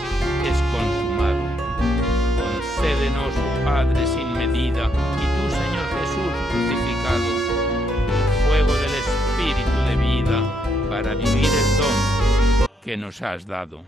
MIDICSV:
0, 0, Header, 1, 6, 480
1, 0, Start_track
1, 0, Tempo, 393701
1, 249, Time_signature, 4, 2, 24, 8
1, 15442, End_track
2, 0, Start_track
2, 0, Title_t, "Trumpet"
2, 0, Program_c, 0, 56
2, 34, Note_on_c, 0, 67, 86
2, 501, Note_off_c, 0, 67, 0
2, 527, Note_on_c, 0, 65, 82
2, 1899, Note_off_c, 0, 65, 0
2, 2198, Note_on_c, 0, 67, 77
2, 2408, Note_off_c, 0, 67, 0
2, 2458, Note_on_c, 0, 65, 80
2, 2927, Note_on_c, 0, 72, 84
2, 2945, Note_off_c, 0, 65, 0
2, 3167, Note_on_c, 0, 70, 88
2, 3186, Note_off_c, 0, 72, 0
2, 3409, Note_on_c, 0, 68, 93
2, 3427, Note_off_c, 0, 70, 0
2, 3864, Note_off_c, 0, 68, 0
2, 3871, Note_on_c, 0, 67, 70
2, 4531, Note_off_c, 0, 67, 0
2, 6063, Note_on_c, 0, 65, 73
2, 6261, Note_off_c, 0, 65, 0
2, 6294, Note_on_c, 0, 68, 84
2, 6755, Note_on_c, 0, 72, 81
2, 6773, Note_off_c, 0, 68, 0
2, 7002, Note_on_c, 0, 70, 78
2, 7020, Note_off_c, 0, 72, 0
2, 7250, Note_on_c, 0, 68, 81
2, 7268, Note_off_c, 0, 70, 0
2, 7726, Note_on_c, 0, 70, 84
2, 7744, Note_off_c, 0, 68, 0
2, 8190, Note_on_c, 0, 73, 98
2, 8208, Note_off_c, 0, 70, 0
2, 9619, Note_off_c, 0, 73, 0
2, 9854, Note_on_c, 0, 69, 91
2, 10097, Note_on_c, 0, 67, 87
2, 10115, Note_off_c, 0, 69, 0
2, 10572, Note_off_c, 0, 67, 0
2, 10579, Note_on_c, 0, 74, 92
2, 10797, Note_off_c, 0, 74, 0
2, 10809, Note_on_c, 0, 71, 91
2, 11058, Note_on_c, 0, 69, 97
2, 11076, Note_off_c, 0, 71, 0
2, 11530, Note_on_c, 0, 67, 82
2, 11548, Note_off_c, 0, 69, 0
2, 12249, Note_off_c, 0, 67, 0
2, 13713, Note_on_c, 0, 73, 95
2, 13815, Note_off_c, 0, 73, 0
2, 13940, Note_on_c, 0, 72, 111
2, 14380, Note_off_c, 0, 72, 0
2, 14404, Note_on_c, 0, 70, 105
2, 14874, Note_on_c, 0, 68, 93
2, 14892, Note_off_c, 0, 70, 0
2, 15102, Note_on_c, 0, 70, 95
2, 15120, Note_off_c, 0, 68, 0
2, 15442, Note_off_c, 0, 70, 0
2, 15442, End_track
3, 0, Start_track
3, 0, Title_t, "Cuban tres"
3, 0, Program_c, 1, 25
3, 0, Note_on_c, 1, 68, 62
3, 240, Note_off_c, 1, 68, 0
3, 260, Note_on_c, 1, 65, 64
3, 485, Note_on_c, 1, 68, 58
3, 488, Note_off_c, 1, 65, 0
3, 953, Note_off_c, 1, 68, 0
3, 969, Note_on_c, 1, 65, 70
3, 1435, Note_off_c, 1, 65, 0
3, 1450, Note_on_c, 1, 68, 59
3, 1915, Note_off_c, 1, 68, 0
3, 1931, Note_on_c, 1, 73, 64
3, 2396, Note_off_c, 1, 73, 0
3, 2413, Note_on_c, 1, 70, 62
3, 2877, Note_off_c, 1, 70, 0
3, 2899, Note_on_c, 1, 77, 67
3, 3360, Note_off_c, 1, 77, 0
3, 3379, Note_on_c, 1, 73, 61
3, 3607, Note_off_c, 1, 73, 0
3, 3617, Note_on_c, 1, 70, 57
3, 4078, Note_off_c, 1, 70, 0
3, 4098, Note_on_c, 1, 64, 61
3, 4326, Note_off_c, 1, 64, 0
3, 4336, Note_on_c, 1, 67, 61
3, 4798, Note_off_c, 1, 67, 0
3, 4816, Note_on_c, 1, 64, 72
3, 5278, Note_off_c, 1, 64, 0
3, 5301, Note_on_c, 1, 67, 60
3, 5760, Note_off_c, 1, 67, 0
3, 5783, Note_on_c, 1, 73, 61
3, 6241, Note_off_c, 1, 73, 0
3, 6253, Note_on_c, 1, 68, 64
3, 6716, Note_off_c, 1, 68, 0
3, 6732, Note_on_c, 1, 77, 68
3, 7196, Note_off_c, 1, 77, 0
3, 7209, Note_on_c, 1, 73, 58
3, 7441, Note_off_c, 1, 73, 0
3, 7449, Note_on_c, 1, 68, 59
3, 7914, Note_off_c, 1, 68, 0
3, 7925, Note_on_c, 1, 65, 59
3, 8155, Note_on_c, 1, 70, 64
3, 8159, Note_off_c, 1, 65, 0
3, 8627, Note_off_c, 1, 70, 0
3, 8644, Note_on_c, 1, 65, 73
3, 9111, Note_off_c, 1, 65, 0
3, 9133, Note_on_c, 1, 70, 55
3, 9596, Note_off_c, 1, 70, 0
3, 9609, Note_on_c, 1, 71, 68
3, 10074, Note_off_c, 1, 71, 0
3, 10087, Note_on_c, 1, 67, 65
3, 10553, Note_off_c, 1, 67, 0
3, 10579, Note_on_c, 1, 74, 64
3, 11039, Note_off_c, 1, 74, 0
3, 11057, Note_on_c, 1, 71, 55
3, 11285, Note_off_c, 1, 71, 0
3, 11301, Note_on_c, 1, 67, 60
3, 11760, Note_off_c, 1, 67, 0
3, 11782, Note_on_c, 1, 64, 58
3, 12008, Note_off_c, 1, 64, 0
3, 12025, Note_on_c, 1, 67, 66
3, 12482, Note_off_c, 1, 67, 0
3, 12508, Note_on_c, 1, 64, 72
3, 12964, Note_off_c, 1, 64, 0
3, 12974, Note_on_c, 1, 67, 60
3, 13436, Note_off_c, 1, 67, 0
3, 13457, Note_on_c, 1, 70, 62
3, 13685, Note_off_c, 1, 70, 0
3, 13939, Note_on_c, 1, 70, 72
3, 14398, Note_off_c, 1, 70, 0
3, 14411, Note_on_c, 1, 61, 80
3, 14874, Note_off_c, 1, 61, 0
3, 14888, Note_on_c, 1, 70, 63
3, 15351, Note_off_c, 1, 70, 0
3, 15372, Note_on_c, 1, 72, 78
3, 15442, Note_off_c, 1, 72, 0
3, 15442, End_track
4, 0, Start_track
4, 0, Title_t, "Steel-string acoustic guitar"
4, 0, Program_c, 2, 25
4, 0, Note_on_c, 2, 53, 43
4, 0, Note_on_c, 2, 56, 44
4, 0, Note_on_c, 2, 60, 46
4, 0, Note_on_c, 2, 65, 48
4, 239, Note_off_c, 2, 53, 0
4, 244, Note_off_c, 2, 56, 0
4, 247, Note_off_c, 2, 60, 0
4, 252, Note_off_c, 2, 65, 0
4, 252, Note_on_c, 2, 49, 60
4, 256, Note_on_c, 2, 53, 70
4, 261, Note_on_c, 2, 56, 72
4, 269, Note_on_c, 2, 61, 76
4, 273, Note_on_c, 2, 65, 64
4, 960, Note_off_c, 2, 65, 0
4, 961, Note_off_c, 2, 49, 0
4, 965, Note_off_c, 2, 56, 0
4, 965, Note_on_c, 2, 65, 65
4, 969, Note_off_c, 2, 61, 0
4, 974, Note_on_c, 2, 61, 61
4, 980, Note_on_c, 2, 56, 54
4, 983, Note_off_c, 2, 53, 0
4, 987, Note_on_c, 2, 53, 53
4, 1195, Note_off_c, 2, 53, 0
4, 1197, Note_off_c, 2, 56, 0
4, 1198, Note_off_c, 2, 65, 0
4, 1202, Note_off_c, 2, 61, 0
4, 1442, Note_on_c, 2, 65, 62
4, 1450, Note_on_c, 2, 61, 52
4, 1464, Note_on_c, 2, 56, 52
4, 1470, Note_on_c, 2, 53, 46
4, 1674, Note_off_c, 2, 53, 0
4, 1675, Note_off_c, 2, 56, 0
4, 1676, Note_off_c, 2, 65, 0
4, 1680, Note_off_c, 2, 61, 0
4, 1688, Note_on_c, 2, 53, 46
4, 1690, Note_on_c, 2, 56, 43
4, 1704, Note_on_c, 2, 61, 44
4, 1705, Note_on_c, 2, 65, 45
4, 2153, Note_off_c, 2, 53, 0
4, 2160, Note_off_c, 2, 56, 0
4, 2167, Note_off_c, 2, 61, 0
4, 2167, Note_on_c, 2, 53, 69
4, 2168, Note_off_c, 2, 65, 0
4, 2177, Note_on_c, 2, 58, 69
4, 2181, Note_on_c, 2, 61, 69
4, 2187, Note_on_c, 2, 65, 73
4, 2873, Note_off_c, 2, 65, 0
4, 2879, Note_off_c, 2, 53, 0
4, 2879, Note_off_c, 2, 61, 0
4, 2883, Note_off_c, 2, 58, 0
4, 2888, Note_on_c, 2, 65, 67
4, 2894, Note_on_c, 2, 61, 57
4, 2910, Note_on_c, 2, 58, 48
4, 3117, Note_off_c, 2, 58, 0
4, 3119, Note_off_c, 2, 65, 0
4, 3122, Note_off_c, 2, 61, 0
4, 3382, Note_on_c, 2, 65, 58
4, 3393, Note_on_c, 2, 61, 55
4, 3401, Note_on_c, 2, 58, 49
4, 3606, Note_off_c, 2, 65, 0
4, 3611, Note_off_c, 2, 58, 0
4, 3611, Note_off_c, 2, 61, 0
4, 3614, Note_on_c, 2, 53, 41
4, 3625, Note_on_c, 2, 58, 47
4, 3626, Note_on_c, 2, 61, 47
4, 3639, Note_on_c, 2, 65, 46
4, 4082, Note_off_c, 2, 53, 0
4, 4087, Note_off_c, 2, 58, 0
4, 4088, Note_off_c, 2, 61, 0
4, 4094, Note_off_c, 2, 65, 0
4, 4095, Note_on_c, 2, 48, 74
4, 4101, Note_on_c, 2, 52, 71
4, 4108, Note_on_c, 2, 55, 73
4, 4111, Note_on_c, 2, 60, 81
4, 4119, Note_on_c, 2, 64, 74
4, 4794, Note_off_c, 2, 64, 0
4, 4802, Note_off_c, 2, 48, 0
4, 4805, Note_off_c, 2, 52, 0
4, 4809, Note_off_c, 2, 55, 0
4, 4809, Note_on_c, 2, 64, 68
4, 4810, Note_off_c, 2, 60, 0
4, 4823, Note_on_c, 2, 60, 62
4, 4825, Note_on_c, 2, 55, 55
4, 4836, Note_on_c, 2, 52, 57
4, 5039, Note_off_c, 2, 64, 0
4, 5046, Note_off_c, 2, 60, 0
4, 5047, Note_off_c, 2, 55, 0
4, 5049, Note_off_c, 2, 52, 0
4, 5295, Note_on_c, 2, 64, 58
4, 5306, Note_on_c, 2, 60, 53
4, 5310, Note_on_c, 2, 55, 46
4, 5317, Note_on_c, 2, 52, 47
4, 5516, Note_off_c, 2, 52, 0
4, 5522, Note_off_c, 2, 64, 0
4, 5527, Note_off_c, 2, 60, 0
4, 5530, Note_off_c, 2, 55, 0
4, 5530, Note_on_c, 2, 52, 44
4, 5542, Note_on_c, 2, 55, 45
4, 5545, Note_on_c, 2, 60, 51
4, 5554, Note_on_c, 2, 64, 45
4, 6000, Note_off_c, 2, 52, 0
4, 6006, Note_off_c, 2, 55, 0
4, 6007, Note_off_c, 2, 60, 0
4, 6011, Note_off_c, 2, 64, 0
4, 6014, Note_on_c, 2, 49, 61
4, 6023, Note_on_c, 2, 53, 75
4, 6025, Note_on_c, 2, 56, 73
4, 6031, Note_on_c, 2, 61, 63
4, 6036, Note_on_c, 2, 65, 69
4, 6721, Note_off_c, 2, 49, 0
4, 6722, Note_off_c, 2, 65, 0
4, 6727, Note_off_c, 2, 56, 0
4, 6727, Note_on_c, 2, 65, 62
4, 6731, Note_off_c, 2, 61, 0
4, 6736, Note_on_c, 2, 61, 54
4, 6739, Note_on_c, 2, 56, 62
4, 6748, Note_off_c, 2, 53, 0
4, 6753, Note_on_c, 2, 53, 53
4, 6954, Note_off_c, 2, 53, 0
4, 6958, Note_off_c, 2, 65, 0
4, 6960, Note_off_c, 2, 56, 0
4, 6962, Note_off_c, 2, 61, 0
4, 7208, Note_on_c, 2, 65, 58
4, 7218, Note_on_c, 2, 61, 57
4, 7224, Note_on_c, 2, 56, 50
4, 7233, Note_on_c, 2, 53, 45
4, 7424, Note_off_c, 2, 53, 0
4, 7437, Note_off_c, 2, 56, 0
4, 7438, Note_off_c, 2, 65, 0
4, 7438, Note_on_c, 2, 53, 43
4, 7443, Note_off_c, 2, 61, 0
4, 7452, Note_on_c, 2, 56, 45
4, 7458, Note_on_c, 2, 61, 50
4, 7461, Note_on_c, 2, 65, 51
4, 7913, Note_off_c, 2, 53, 0
4, 7920, Note_off_c, 2, 56, 0
4, 7923, Note_off_c, 2, 61, 0
4, 7925, Note_off_c, 2, 65, 0
4, 7929, Note_on_c, 2, 53, 68
4, 7937, Note_on_c, 2, 58, 73
4, 7946, Note_on_c, 2, 61, 72
4, 7950, Note_on_c, 2, 65, 77
4, 8628, Note_off_c, 2, 65, 0
4, 8639, Note_off_c, 2, 53, 0
4, 8641, Note_off_c, 2, 61, 0
4, 8643, Note_off_c, 2, 58, 0
4, 8643, Note_on_c, 2, 65, 72
4, 8655, Note_on_c, 2, 61, 55
4, 8663, Note_on_c, 2, 58, 54
4, 8867, Note_off_c, 2, 58, 0
4, 8872, Note_off_c, 2, 61, 0
4, 8873, Note_off_c, 2, 65, 0
4, 9115, Note_on_c, 2, 65, 56
4, 9131, Note_on_c, 2, 61, 50
4, 9136, Note_on_c, 2, 58, 41
4, 9352, Note_off_c, 2, 65, 0
4, 9357, Note_off_c, 2, 58, 0
4, 9360, Note_off_c, 2, 61, 0
4, 9363, Note_on_c, 2, 53, 48
4, 9371, Note_on_c, 2, 58, 47
4, 9376, Note_on_c, 2, 61, 48
4, 9384, Note_on_c, 2, 65, 49
4, 9836, Note_off_c, 2, 53, 0
4, 9840, Note_off_c, 2, 58, 0
4, 9842, Note_off_c, 2, 61, 0
4, 9846, Note_off_c, 2, 65, 0
4, 9847, Note_on_c, 2, 47, 66
4, 9853, Note_on_c, 2, 50, 68
4, 9858, Note_on_c, 2, 55, 77
4, 9859, Note_on_c, 2, 59, 70
4, 9866, Note_on_c, 2, 67, 77
4, 10558, Note_off_c, 2, 47, 0
4, 10558, Note_off_c, 2, 59, 0
4, 10559, Note_off_c, 2, 67, 0
4, 10561, Note_off_c, 2, 50, 0
4, 10563, Note_on_c, 2, 67, 68
4, 10569, Note_off_c, 2, 55, 0
4, 10573, Note_on_c, 2, 59, 66
4, 10574, Note_on_c, 2, 55, 64
4, 10586, Note_on_c, 2, 50, 55
4, 10793, Note_off_c, 2, 55, 0
4, 10794, Note_off_c, 2, 50, 0
4, 10796, Note_off_c, 2, 67, 0
4, 10797, Note_off_c, 2, 59, 0
4, 11042, Note_on_c, 2, 67, 53
4, 11048, Note_on_c, 2, 59, 51
4, 11056, Note_on_c, 2, 55, 54
4, 11061, Note_on_c, 2, 50, 51
4, 11272, Note_off_c, 2, 50, 0
4, 11275, Note_off_c, 2, 67, 0
4, 11278, Note_off_c, 2, 59, 0
4, 11282, Note_off_c, 2, 55, 0
4, 11287, Note_on_c, 2, 50, 42
4, 11295, Note_on_c, 2, 55, 44
4, 11300, Note_on_c, 2, 59, 48
4, 11303, Note_on_c, 2, 67, 44
4, 11758, Note_off_c, 2, 50, 0
4, 11762, Note_off_c, 2, 55, 0
4, 11764, Note_off_c, 2, 59, 0
4, 11766, Note_off_c, 2, 67, 0
4, 11772, Note_on_c, 2, 48, 72
4, 11781, Note_on_c, 2, 52, 65
4, 11787, Note_on_c, 2, 55, 69
4, 11790, Note_on_c, 2, 60, 75
4, 11799, Note_on_c, 2, 64, 74
4, 12480, Note_off_c, 2, 48, 0
4, 12485, Note_off_c, 2, 52, 0
4, 12485, Note_off_c, 2, 64, 0
4, 12488, Note_off_c, 2, 55, 0
4, 12489, Note_off_c, 2, 60, 0
4, 12499, Note_on_c, 2, 64, 70
4, 12505, Note_on_c, 2, 60, 60
4, 12513, Note_on_c, 2, 55, 58
4, 12518, Note_on_c, 2, 52, 56
4, 12718, Note_off_c, 2, 52, 0
4, 12722, Note_off_c, 2, 55, 0
4, 12722, Note_off_c, 2, 60, 0
4, 12724, Note_off_c, 2, 64, 0
4, 12963, Note_on_c, 2, 64, 56
4, 12972, Note_on_c, 2, 60, 58
4, 12979, Note_on_c, 2, 55, 45
4, 12986, Note_on_c, 2, 52, 47
4, 13185, Note_off_c, 2, 52, 0
4, 13188, Note_off_c, 2, 55, 0
4, 13195, Note_off_c, 2, 64, 0
4, 13197, Note_off_c, 2, 60, 0
4, 13200, Note_on_c, 2, 52, 39
4, 13203, Note_on_c, 2, 55, 44
4, 13212, Note_on_c, 2, 60, 44
4, 13218, Note_on_c, 2, 64, 44
4, 13665, Note_off_c, 2, 55, 0
4, 13673, Note_off_c, 2, 52, 0
4, 13680, Note_off_c, 2, 60, 0
4, 13680, Note_on_c, 2, 55, 69
4, 13682, Note_off_c, 2, 64, 0
4, 13683, Note_on_c, 2, 58, 82
4, 13694, Note_on_c, 2, 61, 77
4, 13701, Note_on_c, 2, 67, 75
4, 14131, Note_off_c, 2, 55, 0
4, 14139, Note_off_c, 2, 58, 0
4, 14145, Note_on_c, 2, 55, 46
4, 14149, Note_off_c, 2, 61, 0
4, 14154, Note_on_c, 2, 58, 49
4, 14157, Note_off_c, 2, 67, 0
4, 14164, Note_on_c, 2, 61, 43
4, 14172, Note_on_c, 2, 67, 49
4, 14616, Note_off_c, 2, 55, 0
4, 14620, Note_off_c, 2, 58, 0
4, 14621, Note_off_c, 2, 61, 0
4, 14628, Note_off_c, 2, 67, 0
4, 14872, Note_on_c, 2, 67, 65
4, 14880, Note_on_c, 2, 61, 57
4, 14894, Note_on_c, 2, 58, 48
4, 15107, Note_off_c, 2, 58, 0
4, 15109, Note_off_c, 2, 67, 0
4, 15113, Note_off_c, 2, 61, 0
4, 15117, Note_on_c, 2, 55, 48
4, 15122, Note_on_c, 2, 58, 50
4, 15134, Note_on_c, 2, 61, 49
4, 15139, Note_on_c, 2, 67, 46
4, 15338, Note_off_c, 2, 67, 0
4, 15351, Note_off_c, 2, 55, 0
4, 15352, Note_on_c, 2, 67, 63
4, 15353, Note_off_c, 2, 58, 0
4, 15355, Note_off_c, 2, 61, 0
4, 15369, Note_on_c, 2, 61, 52
4, 15377, Note_on_c, 2, 58, 52
4, 15442, Note_off_c, 2, 58, 0
4, 15442, Note_off_c, 2, 61, 0
4, 15442, Note_off_c, 2, 67, 0
4, 15442, End_track
5, 0, Start_track
5, 0, Title_t, "Upright bass"
5, 0, Program_c, 3, 32
5, 128, Note_on_c, 3, 29, 64
5, 236, Note_off_c, 3, 29, 0
5, 244, Note_on_c, 3, 37, 84
5, 588, Note_off_c, 3, 37, 0
5, 604, Note_on_c, 3, 37, 78
5, 949, Note_off_c, 3, 37, 0
5, 961, Note_on_c, 3, 32, 71
5, 1193, Note_off_c, 3, 32, 0
5, 1441, Note_on_c, 3, 37, 77
5, 2015, Note_off_c, 3, 37, 0
5, 2046, Note_on_c, 3, 35, 71
5, 2157, Note_off_c, 3, 35, 0
5, 2165, Note_on_c, 3, 34, 85
5, 2509, Note_off_c, 3, 34, 0
5, 2525, Note_on_c, 3, 34, 78
5, 2869, Note_off_c, 3, 34, 0
5, 2887, Note_on_c, 3, 41, 76
5, 3116, Note_off_c, 3, 41, 0
5, 3374, Note_on_c, 3, 34, 75
5, 3942, Note_off_c, 3, 34, 0
5, 3971, Note_on_c, 3, 34, 64
5, 4076, Note_off_c, 3, 34, 0
5, 4084, Note_on_c, 3, 36, 83
5, 4428, Note_off_c, 3, 36, 0
5, 4439, Note_on_c, 3, 36, 69
5, 4786, Note_off_c, 3, 36, 0
5, 4800, Note_on_c, 3, 43, 70
5, 5032, Note_off_c, 3, 43, 0
5, 5289, Note_on_c, 3, 36, 68
5, 5858, Note_off_c, 3, 36, 0
5, 5888, Note_on_c, 3, 36, 75
5, 6002, Note_off_c, 3, 36, 0
5, 6007, Note_on_c, 3, 37, 82
5, 6350, Note_off_c, 3, 37, 0
5, 6364, Note_on_c, 3, 37, 71
5, 6708, Note_off_c, 3, 37, 0
5, 6723, Note_on_c, 3, 32, 74
5, 6954, Note_off_c, 3, 32, 0
5, 7205, Note_on_c, 3, 37, 72
5, 7776, Note_off_c, 3, 37, 0
5, 7808, Note_on_c, 3, 41, 75
5, 7911, Note_off_c, 3, 41, 0
5, 7918, Note_on_c, 3, 34, 81
5, 8265, Note_off_c, 3, 34, 0
5, 8272, Note_on_c, 3, 34, 73
5, 8622, Note_off_c, 3, 34, 0
5, 8635, Note_on_c, 3, 41, 72
5, 8869, Note_off_c, 3, 41, 0
5, 9127, Note_on_c, 3, 34, 71
5, 9697, Note_off_c, 3, 34, 0
5, 9720, Note_on_c, 3, 32, 70
5, 9838, Note_off_c, 3, 32, 0
5, 9845, Note_on_c, 3, 31, 82
5, 10188, Note_off_c, 3, 31, 0
5, 10216, Note_on_c, 3, 31, 75
5, 10554, Note_off_c, 3, 31, 0
5, 10572, Note_on_c, 3, 38, 73
5, 10798, Note_off_c, 3, 38, 0
5, 11054, Note_on_c, 3, 31, 75
5, 11621, Note_off_c, 3, 31, 0
5, 11654, Note_on_c, 3, 43, 74
5, 11765, Note_off_c, 3, 43, 0
5, 11770, Note_on_c, 3, 36, 89
5, 12111, Note_off_c, 3, 36, 0
5, 12135, Note_on_c, 3, 36, 72
5, 12474, Note_off_c, 3, 36, 0
5, 12495, Note_on_c, 3, 43, 72
5, 12719, Note_off_c, 3, 43, 0
5, 12966, Note_on_c, 3, 36, 72
5, 13183, Note_off_c, 3, 36, 0
5, 13205, Note_on_c, 3, 34, 68
5, 13422, Note_off_c, 3, 34, 0
5, 13455, Note_on_c, 3, 31, 75
5, 13668, Note_off_c, 3, 31, 0
5, 13683, Note_on_c, 3, 31, 95
5, 14026, Note_off_c, 3, 31, 0
5, 14045, Note_on_c, 3, 31, 93
5, 14388, Note_off_c, 3, 31, 0
5, 14404, Note_on_c, 3, 31, 80
5, 14860, Note_off_c, 3, 31, 0
5, 14877, Note_on_c, 3, 31, 78
5, 15336, Note_off_c, 3, 31, 0
5, 15352, Note_on_c, 3, 34, 84
5, 15442, Note_off_c, 3, 34, 0
5, 15442, End_track
6, 0, Start_track
6, 0, Title_t, "Muted steel-string acoustic guitar strokes"
6, 1205, Note_on_c, 9, 29, 53
6, 1327, Note_off_c, 9, 29, 0
6, 3130, Note_on_c, 9, 29, 46
6, 3252, Note_off_c, 9, 29, 0
6, 5063, Note_on_c, 9, 29, 53
6, 5185, Note_off_c, 9, 29, 0
6, 6969, Note_on_c, 9, 29, 54
6, 7091, Note_off_c, 9, 29, 0
6, 8875, Note_on_c, 9, 29, 49
6, 8997, Note_off_c, 9, 29, 0
6, 10807, Note_on_c, 9, 29, 51
6, 10929, Note_off_c, 9, 29, 0
6, 12729, Note_on_c, 9, 29, 53
6, 12851, Note_off_c, 9, 29, 0
6, 14631, Note_on_c, 9, 29, 61
6, 14752, Note_off_c, 9, 29, 0
6, 15442, End_track
0, 0, End_of_file